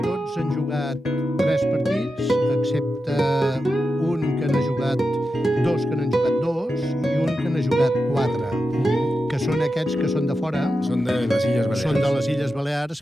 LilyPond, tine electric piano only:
\new Staff \with { instrumentName = "Tine electric piano" } { \time 7/8 \key b \major \tempo 4 = 133 << { r2. r8 | r2. r8 | r2. r8 | r2. r8 |
r2. r8 | r2. r8 | r2 r8 fis''8 dis''8 | r2. r8 | } \\ { r8. <cis b dis' e' gis'>16 <cis b dis' e' b'>4 r16 <cis b dis' e' b'>4 r16 | <b, ais cis' dis' fis'>4 r16 <b, ais cis' dis' gis'>8 <ais, b, cis' dis' gis'>4~ <ais, b, cis' dis' gis'>16 r16 <b, ais cis' dis' gis'>16 | r8. <cis b dis' e' gis'>16 <cis b dis' e' b'>4 r16 <cis b dis' e' gis'>4 r16 | <b, ais cis' dis' fis'>4 r16 <b, ais cis' dis' gis'>8 <b, ais cis' dis' fis'>4~ <b, ais cis' dis' fis'>16 r16 <b, ais cis' dis' fis'>16 |
r8. <cis b dis' e' gis'>16 <cis b dis' e' b'>4 r16 <cis b dis' e' gis'>4 r16 | <b, ais cis' dis' fis'>4 r16 <b, ais cis' dis' fis'>8 <b, ais cis' dis' fis'>4~ <b, ais cis' dis' fis'>16 r16 <b, ais cis' dis' fis'>16 | r8. <fis b cis' e' gis'>16 <fis b cis' e' gis'>4 r16 <fis b cis' e' gis'>4 r16 | <b, ais cis' dis' fis'>8 r16 <b, ais cis' dis' fis'>8. r16 <b, ais cis' dis' gis'>4. r16 | } >> }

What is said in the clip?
tots han jugat tres partits, excepte un que n'ha jugat dos que n'han jugat dos i un que n'ha jugat quatre, uh -huh. que són aquests que són de fora. Són de les Illes Balears. Són de les Illes Balears,